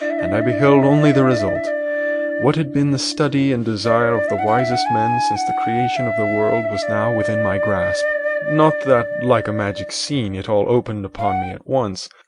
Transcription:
Already playing: D4 E4
0.01 D5
0.10 E5
0.19 D5
0.25 E5
0.34 D5
0.41 E5
0.52 D5
0.59 E5
0.67 D5
0.75 E5
0.83 D5
0.90 E5
0.98 D5
1.06 E5
1.14 D5
1.23 E5
1.31 D5
1.39 E5
1.48 D5
1.55 E5
1.67 D5
3.85 D5
4.01 C#5
4.15 D5
4.28 E5
4.39 F#5
4.47 F#5
4.59 E5
4.71 F#5
4.86 G#5
5.36 F#5
5.96 E5
6.83 D5
11.19 F#5

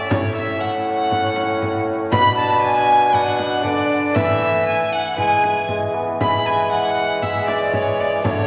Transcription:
Already playing: D5
0.06 A2 A3 C#4 C#5 D5
0.11 C#4 C#5, frame drum
0.34 E5
0.56 A3 C#4 C#5 F#5
0.60 C#4 F#5
1.11 frame drum
1.36 frame drum
1.62 frame drum
2.10 B2 D4 B4 B5, frame drum
2.38 A5
2.62 G#5
3.09 D4 B4
3.14 F#5, frame drum
3.39 frame drum
3.62 D3 D4 B4 D5, frame drum
3.66 D5
4.11 A3 E4 B4
4.15 E3 A3 E5, frame drum
4.66 G#5
4.93 F#5
5.13 E3 G#3 E4 B4
5.18 G#3 G#5, frame drum
5.44 frame drum
5.68 G#3, frame drum
5.95 B3
6.20 G#3 B5, frame drum
6.46 G#5
6.71 F#5
7.22 G#3 E5, frame drum
7.46 D5, frame drum
7.73 C#5, frame drum
7.99 D5
8.19 D3 A3 D4 A4
8.24 D3 A3 C#5, frame drum

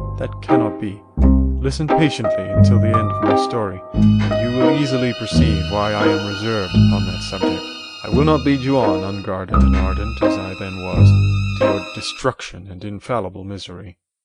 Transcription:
Already playing: G1 G2 C5 C6
0.52 C4 D#4 G4
1.21 C2 C3
1.90 C4 D#4 G4
2.24 D#5
2.58 G1 G2
2.94 D6
3.28 C4 D#4 G4
3.96 G#1 G#2 D#6 F#6
4.31 D#5
4.64 B3 D#4 A#4 F6
5.34 D#2
6.02 B3 D#4 A#4 F6
6.73 G#1 G#2
7.43 B3 D#4 A#4
8.14 D#2
8.83 B3 D#4 A#4
9.54 C2 C3 D#6 E6
10.24 C4 D#4 C5
10.95 G1 G2
11.62 C4 D#4 C5

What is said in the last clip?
That cannot be. Listen patiently until the end of my story, and you will easily perceive why I am reserved upon that subject. I will not lead you on, unguarded and ardent as I then was, to your destruction and infallible misery.